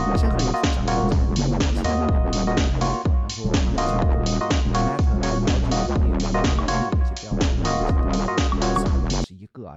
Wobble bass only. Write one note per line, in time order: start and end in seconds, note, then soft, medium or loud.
0.05 0.27 D#1 medium
0.30 0.51 D#1 loud
0.78 1.00 D#1 loud
1.02 1.24 D#1 medium
1.26 1.35 D#1 medium
1.36 1.83 F#1 medium
1.84 2.07 D#2 loud
2.09 2.55 D#1 medium
2.57 2.93 F1 loud
3.44 3.90 D#1 medium
3.92 4.14 D#1 loud
4.17 4.38 D#1 loud
4.65 4.87 D#1 loud
5.13 5.46 D#1 medium
5.47 5.84 D#1 medium
5.86 5.94 C#2 medium
5.96 6.43 D#1 medium
6.44 6.80 F1 medium
7.31 7.77 D#1 medium
7.80 8.01 D#1 loud
8.04 8.26 D#1 loud
8.52 8.74 D#1 loud
8.76 8.98 D#1 loud
9.00 9.09 D#1 medium
9.10 9.24 F#1 loud